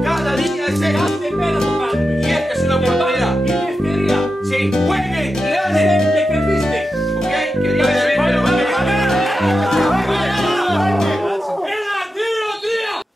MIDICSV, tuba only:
0, 0, Header, 1, 2, 480
1, 0, Start_track
1, 0, Key_signature, -3, "minor"
1, 0, Tempo, 623053
1, 45, Time_signature, 2, 2, 24, 8
1, 6765, Tempo, 636267
1, 8655, End_track
2, 0, Start_track
2, 0, Title_t, "Tuba"
2, 0, Program_c, 0, 58
2, 38, Note_on_c, 0, 36, 64
2, 357, Note_off_c, 0, 36, 0
2, 521, Note_on_c, 0, 43, 69
2, 838, Note_off_c, 0, 43, 0
2, 1010, Note_on_c, 0, 32, 71
2, 1324, Note_off_c, 0, 32, 0
2, 1484, Note_on_c, 0, 39, 82
2, 1799, Note_off_c, 0, 39, 0
2, 1957, Note_on_c, 0, 29, 77
2, 2271, Note_off_c, 0, 29, 0
2, 2435, Note_on_c, 0, 36, 78
2, 2747, Note_off_c, 0, 36, 0
2, 2913, Note_on_c, 0, 31, 79
2, 3228, Note_off_c, 0, 31, 0
2, 3399, Note_on_c, 0, 43, 57
2, 3479, Note_off_c, 0, 43, 0
2, 3531, Note_on_c, 0, 43, 70
2, 3637, Note_off_c, 0, 43, 0
2, 3645, Note_on_c, 0, 41, 58
2, 3754, Note_off_c, 0, 41, 0
2, 3768, Note_on_c, 0, 38, 69
2, 3872, Note_off_c, 0, 38, 0
2, 3876, Note_on_c, 0, 36, 64
2, 4198, Note_off_c, 0, 36, 0
2, 4367, Note_on_c, 0, 43, 66
2, 4685, Note_off_c, 0, 43, 0
2, 4847, Note_on_c, 0, 38, 80
2, 5161, Note_off_c, 0, 38, 0
2, 5328, Note_on_c, 0, 33, 62
2, 5640, Note_off_c, 0, 33, 0
2, 5804, Note_on_c, 0, 31, 70
2, 6115, Note_off_c, 0, 31, 0
2, 6278, Note_on_c, 0, 35, 69
2, 6592, Note_off_c, 0, 35, 0
2, 6756, Note_on_c, 0, 36, 73
2, 7070, Note_off_c, 0, 36, 0
2, 7233, Note_on_c, 0, 43, 75
2, 7393, Note_off_c, 0, 43, 0
2, 7464, Note_on_c, 0, 31, 65
2, 7581, Note_off_c, 0, 31, 0
2, 7592, Note_on_c, 0, 35, 70
2, 7706, Note_off_c, 0, 35, 0
2, 7714, Note_on_c, 0, 36, 65
2, 8031, Note_off_c, 0, 36, 0
2, 8203, Note_on_c, 0, 43, 64
2, 8515, Note_off_c, 0, 43, 0
2, 8655, End_track
0, 0, End_of_file